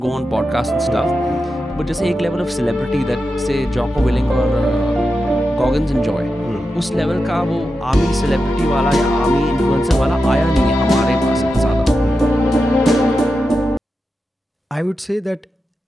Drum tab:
CC |------|------|------|------|
HH |------|------|------|------|
SD |------|------|------|------|
BD |------|------|------|------|

CC |x-----|------|------|
HH |-xxxxx|xxxxxx|xxxxxx|
SD |---o--|---o--|---o--|
BD |o-----|o-o---|o-----|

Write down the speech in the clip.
go on podcast and stuff but जैसे एक लेवल ऑफ़ सेलिब्रिटी दैट से जॉको विलिंक और uh, uh, गॉगन्स एंजॉय उस लेवल का वो आर्मी सेलिब्रिटी वाला या आर्मी इन्फ्लुएंसर वाला आया नहीं है हमारे पास इतना ज़्यादा। I would say that